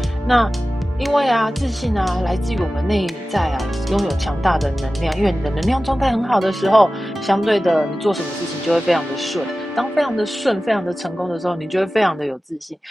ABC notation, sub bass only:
X:1
M:4/4
L:1/16
Q:"Swing 16ths" 1/4=59
K:Dm
V:1 name="Sub bass" clef=bass
B,,,6 B,,, B,,,3 D,,2 z B,,, A,,,2 | A,,,6 A,,, A,,, z8 | z16 |]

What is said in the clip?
那因为啊，自信啊，来自于我们内在啊，拥有强大的能量。因为你的能量状态很好的时候，相对的，你做什么事情就会非常的顺。当非常的顺、非常的成功的时候，你就会非常的有自信。